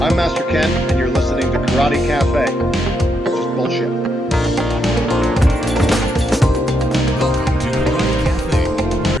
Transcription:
Already playing: C3 A#3 C4 F4 A#4 C5
0.10 F1 C4 F4 A#4 C5, kick, closed hi-hat
0.23 muted clean electric guitar stroke
0.36 C4, closed hi-hat
0.50 F1 A#3
0.63 F1, muted clean electric guitar stroke, snare, closed hi-hat
0.76 A#3
0.89 F1 C4, kick, closed hi-hat
1.15 F1 C4 F4 A#4 D#5, kick, closed hi-hat
1.28 muted clean electric guitar stroke
1.42 F1, closed hi-hat
1.55 D4
1.68 F1, muted clean electric guitar stroke, snare, closed hi-hat
1.81 C4
1.94 F1 A#3, open hi-hat
2.20 F1 C4 F4 A#4 C5, kick, closed hi-hat
2.34 muted clean electric guitar stroke
2.47 C4, closed hi-hat
2.60 F1 A#3
2.73 F1, muted clean electric guitar stroke, snare, closed hi-hat
2.86 G3
3.00 F1 F3, kick, closed hi-hat
3.26 G3 C4 F4 A4 C5
3.33 A#4
3.39 muted clean electric guitar stroke
3.65 F3
4.05 A#3
4.31 A#1 A#2 A#3 D4 F4 A4 A#4, kick, closed hi-hat, crash
4.44 muted clean electric guitar stroke, closed hi-hat
4.57 A#1 C4, closed hi-hat
4.70 A#3, closed hi-hat
4.84 A#1, muted clean electric guitar stroke, snare, closed hi-hat
4.97 A#3, closed hi-hat
5.10 A#1 C4 D4 F4 A4 C5, closed hi-hat
5.23 closed hi-hat
5.36 A#1 C4, kick, closed hi-hat
5.49 muted clean electric guitar stroke, closed hi-hat
5.63 A#1, closed hi-hat
5.75 C#4 D4 F4 A4 A#4, closed hi-hat
5.82 D4
5.89 G1, muted clean electric guitar stroke, snare, closed hi-hat
6.02 C4, closed hi-hat
6.15 A#1 A#3, kick, open hi-hat
6.29 closed hi-hat
6.41 C2 C3 A#3 D#4 G4 A#4 C5, kick, closed hi-hat
6.55 muted clean electric guitar stroke, closed hi-hat
6.68 C2 C4, closed hi-hat
6.81 A#3, closed hi-hat
6.94 C2, muted clean electric guitar stroke, snare, closed hi-hat
7.07 A#3, closed hi-hat
7.20 C2 C4 D#4 G4 A#4 C5, closed hi-hat
7.34 closed hi-hat
7.47 C2 C4, kick, closed hi-hat
7.60 muted clean electric guitar stroke, closed hi-hat
7.73 C2, closed hi-hat
7.86 D4 D#4 G4 A#4 B4, closed hi-hat
7.94 C5
7.99 A1, snare, closed hi-hat
8.13 closed hi-hat
8.26 G1 C4, kick, open hi-hat
8.39 closed hi-hat
8.52 F1 D#3 A3 D#4 F4 A4 C5, kick, closed hi-hat
8.65 muted clean electric guitar stroke, closed hi-hat
8.78 F1 C4, closed hi-hat
8.91 A3, closed hi-hat
9.05 F1, muted clean electric guitar stroke, snare, closed hi-hat

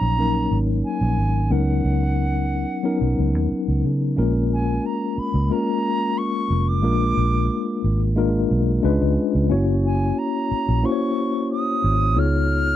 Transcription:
Already playing: F#3 A#3 C#4 D#4 C#5 A#5
0.01 A#1
0.18 F#3 A#3 C#4 D#4 A#4
0.51 G#1
0.85 G#5
1.01 A#1
1.18 G#1
1.50 C#2 F#3 B3 C#4 D#4 A#4 F#5
1.84 C#2
2.83 F#3 B3 C#4 D#4 A#4
3.01 B1
3.19 C#2
3.35 D#2
3.52 muted fingered electric bass stroke
3.68 C#2
3.85 C#3
4.16 A#1 G#3 A#3 C#4 F4 A#4
4.53 G#5
4.86 A#5
5.18 B5, muted fingered electric bass stroke
5.34 C#2
5.44 B5
5.49 G#3 A#3 C#4 F4 A#4 A#5
6.18 C#6
6.50 F1
6.68 D6
6.82 A#1 G#3 A#3 D4 F4 A#4
7.17 A#1
7.84 G#1
8.16 G#3 A#3 D4 F4 A#4
8.51 B1
8.83 C#2 G#3 C#4 D4 F4 B4
9.02 C#2
9.35 C#2
9.49 F#1 A#3 C#4 E4 F#4 C#5
9.86 G#5
10.19 A#5
10.51 muted fingered electric bass stroke
10.68 A#1
10.83 A#3 C#4 E4 F#4 C5 C#6
10.92 C#5
11.52 D#6
11.84 G#1
12.16 C#2 B3 D#4 F4 G#4 C#5 F6

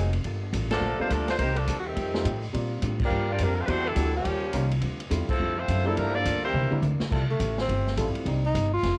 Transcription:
Already playing: F1 G#2 C3 D#3 F#3 G#3 A#3 C4 D#4 G#4
0.13 ride
0.24 G1 G3 A#3 F4 A4, kick, ride
0.52 A1 G3 A#3 F4 A4, kick, hi-hat pedal, ride
0.70 D3 F3 A3 A#3 D4 A4, snare, ride
0.81 A#1 G3 A#3 F4 A4
0.99 G3 A3 A#3 C4 D4 F4 C5, muted upright bass stroke
1.09 D2 D3 F3 G3 A3 A#3 D4 F4 A4, kick, hi-hat pedal, ride
1.27 A3 C4 D4 F4 C5, snare, ride
1.38 C2 C3 D#3 G3 A#3 C4 D#4 G4 C5, kick, ride
1.56 F3 A3 A#3 D4 A4, ride
1.68 D#2 C3 G3 A#3 D#4, kick, hi-hat pedal, ride
1.79 F#4
1.85 C3 D#3 G3 A3 C4 G4
1.96 F2 F3 A3 D#4 G4, kick, ride
2.14 G3 A3 C4 D#4 F4, snare
2.25 A2 F3 A3 D#4 G4, kick, hi-hat pedal, ride
2.53 A#2 G3 A#3 C4 D4 F4, kick, ride
2.82 A2 A#2 G3 D4 F4, kick, hi-hat pedal, ride
3.00 F3, kick, crash
3.04 G3 A#3 D4 F4 A#4
3.10 G2 A#2 G3 D4 F4
3.30 F3 G3 A#3 D4 F4 G4 D5
3.39 F2 A#2 F3 G3 A#3 D4 F4, kick, hi-hat pedal, ride
3.43 G3 D4 F4 A#4
3.55 A#4
3.59 A3 C4 D4 F4 C5
3.66 E2 E3 G3 A#3 C4 D4 E4 F#4 B4, kick, ride
3.70 A3 D4 F#4 G4 C5
3.86 A#2 D3 G3 A3 D4 E4 A4
3.95 D2 E3 G3 A#3 D4 E4 F#4 G4, kick, hi-hat pedal, ride
4.14 A#2 C#3 F3 G3 A#3 C#4 G4
4.24 D#2 D#3 G3 C#4 F4, kick, ride
4.53 C2 D#3 G3 A#3 C#4 D#4 F4, kick, hi-hat pedal, ride
4.71 ride
4.81 D2 D3 G3 C4 F4, kick, ride
5.00 ride
5.10 E2 D3 G3 A3 C4 E4 F4, kick, hi-hat pedal, ride
5.29 C3 F3 A3 C4 E4 A4, muted upright bass stroke, kick, crash
5.39 F2 D3 G3 C4 F4
5.57 F3 A3 C4 E4 F4 C5
5.68 F#2 D3 G3 C4 F4, kick, hi-hat pedal, ride
5.85 C3 F3 G3 A3 A#3 C4 D4 E4 A4
5.95 G2 D3 F3 G3 A3 A#3 D4 F4 A4 A#4, kick, ride
6.14 F3 A#3 D4 F4 A4 D5
6.25 D2 G3 A#3 F4 A4, kick, hi-hat pedal, ride
6.44 E3 G3 A#3 C4 E4 G4 C5
6.53 C2 C3 E3 A#3 D4, mid tom
6.71 G3 A#3 C4 D4 E4, muted upright bass stroke, mid tom
6.82 D2 C3 E3 A#3 D4, hi-hat pedal, mid tom
7.00 muted upright bass stroke, snare
7.10 C2 F3 G3 A3 E4 F4 G4 A4, kick, crash
7.31 A3
7.40 A1 F3 A3 E4 G4, kick, hi-hat pedal, ride
7.58 C4, snare
7.68 G1 F3 A3 E4 G4, kick, ride
7.87 snare
7.96 A1 F3 G3 A3 C4 E4 F4 G4 A4, kick, hi-hat pedal, ride
8.15 muted upright bass stroke, ride
8.25 C2 C3 G3 A#3 C4 D4 D#4, kick, ride
8.46 D#4
8.55 G1 C3 G3 A#3 D#4, kick, hi-hat pedal, ride
8.74 F4
8.83 F1 F2 D#3 A3 C4, kick, snare, ride

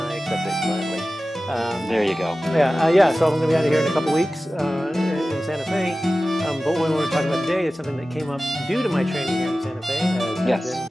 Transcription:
Already playing: D3 D5
0.10 E5
0.26 F#3 A3 E4 F#4 F#5
0.46 G5
0.62 F#3 A3 E4 F#4 F#5
0.82 E5
0.98 A2 D5
1.19 C#5
1.35 G2 B4
1.54 A#4
1.71 F#2 A4
1.89 F#4
2.07 E2 G4
2.26 F#4
2.42 E3 G3 B3 E4
2.63 F#4
2.79 E3 G3 B3 E4 G4
2.98 B3 E4 A4
3.15 B2 B4
3.50 E3 G3 B3 E4 E5
3.71 C#5
3.86 E3 G3 B3 E4 D5
4.06 B3 E4 G5
4.23 D3
4.59 F#3 A3 E4 F#4
4.78 E4 F#4
4.94 F#3 A3 E4 F#4 A4
5.14 E4 F#4 B4
5.30 A2 C#5
5.51 E5
5.66 F#3 A3 E4 F#4 F#5
5.86 E4 F#4 G5
6.03 F#3 A3 E4 F#4 F#5
6.24 D5
6.39 A2 E5
6.60 C#5
6.75 E3 A3 C#4 E4 B4
6.95 C#4 E4 D5
7.11 E3 A3 C#4 E4 C#5
7.30 C#4 E4 D5
7.47 E2
7.84 B2
8.20 C#3
8.39 F5
8.55 D3 F#5
8.75 D5
8.91 F#3 A3 E4 F#4
9.11 E4 F#4 F5
9.27 F#3 A3 E4 F#4 F#5
9.47 E4 F#4 D5
9.63 A2
9.83 F5
9.99 F#3 A3 E4 F#4 F#5
10.20 E4 F#4 D5
10.35 F#3 A3 E4 F#4
10.55 E4 F#4
10.72 E2 G5

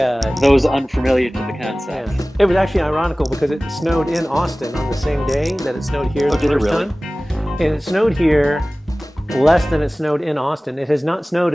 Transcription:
0.10 muted clean electric guitar stroke, muted conga
0.21 B1 C4 F#4 A#4, kick, open hi-hat, high conga, low conga
0.37 G1, muted clean electric guitar stroke
0.49 G#1, muted clean electric guitar stroke, kick, closed hi-hat, muted conga
0.65 C4 F#4 C5, muted conga
0.77 muted clean electric guitar stroke, closed hi-hat
0.93 C2 C4 D#4 F#4 C5, muted clean electric guitar stroke, kick
1.06 D#2, snare, clap, closed hi-hat, muted conga
1.23 muted clean electric guitar stroke, muted conga, high conga
1.34 G#2 C4 D#4 F#4 A#4 C5, closed hi-hat
1.51 muted clean electric guitar stroke, low conga
1.63 C4 F#4 A#4, closed hi-hat, muted conga, high conga, low conga
1.90 muted upright bass stroke, muted clean electric guitar stroke, closed hi-hat
2.06 C2, muted clean electric guitar stroke, kick, snare, high conga
2.18 muted clean electric guitar stroke, snare, clap, closed hi-hat, muted conga
2.35 muted clean electric guitar stroke, kick, muted conga
2.48 G#1 C4 F#4 A#4, open hi-hat, high conga, low conga
2.64 G1, muted clean electric guitar stroke
2.76 G#1, muted clean electric guitar stroke, kick, closed hi-hat, muted conga
2.93 C4 F#4 C5, muted conga
3.04 kick, closed hi-hat
3.20 C2, muted clean electric guitar stroke, kick
3.32 D#2, snare, clap, closed hi-hat
3.49 muted clean electric guitar stroke, muted conga, high conga
3.61 G#2 C4 F#4 A#4, closed hi-hat
3.77 muted clean electric guitar stroke, low conga
3.89 C4 F#4 A#4, kick, snare, muted conga, high conga, low conga
4.05 snare, muted conga
4.18 muted upright bass stroke, muted clean electric guitar stroke, snare
4.33 C2, muted clean electric guitar stroke, snare, high conga
4.45 muted clean electric guitar stroke, snare, clap, muted conga
4.62 muted clean electric guitar stroke, snare, muted conga
4.74 G#1 C4 F#4 A#4, snare, high conga, low conga
4.90 G1, muted clean electric guitar stroke, snare
5.02 G#1 C4 D#4 F#4 C5, muted clean electric guitar stroke, kick, closed hi-hat, muted conga
5.18 C4 F#4 C5, muted conga, high conga
5.30 G#1, muted clean electric guitar stroke, closed hi-hat
5.46 B3 D#4 F#4 B4, muted clean electric guitar stroke
5.59 muted upright bass stroke, snare, clap, closed hi-hat, muted conga
5.75 C2, muted clean electric guitar stroke, muted conga, high conga
5.88 C4 F#4 A#4, kick, closed hi-hat
6.04 G#1, muted clean electric guitar stroke, kick, low conga
6.16 C4 F#4 A#4, muted upright bass stroke, closed hi-hat, muted conga, high conga, low conga
6.32 G#1 C4 D#4 F#4 C5, kick, snare, muted conga
6.44 C4 D#4 F#4 C5, muted clean electric guitar stroke, closed hi-hat
6.61 muted clean electric guitar stroke, kick, snare, high conga
6.72 muted clean electric guitar stroke, snare, clap, closed hi-hat, muted conga
6.90 G#2, muted clean electric guitar stroke, muted conga
7.02 C4 F#4 A#4, open hi-hat, high conga, low conga
7.18 G1, muted clean electric guitar stroke
7.30 G#1, muted clean electric guitar stroke, kick, closed hi-hat, muted conga
7.46 C4 F#4 C5, muted conga, high conga
7.58 G#1, muted clean electric guitar stroke, closed hi-hat
7.76 muted clean electric guitar stroke
7.87 muted upright bass stroke, snare, clap, closed hi-hat, muted conga
8.03 C2, muted clean electric guitar stroke, muted conga, high conga
8.14 C4 F#4 A#4, kick, closed hi-hat
8.31 G#1, muted clean electric guitar stroke, kick, low conga
8.44 B3 F4 A4, muted upright bass stroke, closed hi-hat, high conga, low conga
8.55 C4 F#4 A#4, muted conga
8.60 G#1, kick, snare
8.71 muted clean electric guitar stroke, closed hi-hat
8.88 muted clean electric guitar stroke, kick, snare, high conga
9.00 muted clean electric guitar stroke, snare, clap, muted conga
9.17 G#2, muted clean electric guitar stroke, muted conga
9.29 C4 F#4 A#4, snare, high conga, low conga
9.44 G1, muted clean electric guitar stroke, snare
9.56 G#1 F#3 C4 D#4 F#4 A#4 C5, kick, clap, splash, high conga

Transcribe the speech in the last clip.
uh, those unfamiliar to the concept. Yeah. It was actually ironical because it snowed in Austin on the same day that it snowed here oh, the first really? time, and it snowed here less than it snowed in Austin. It has not snowed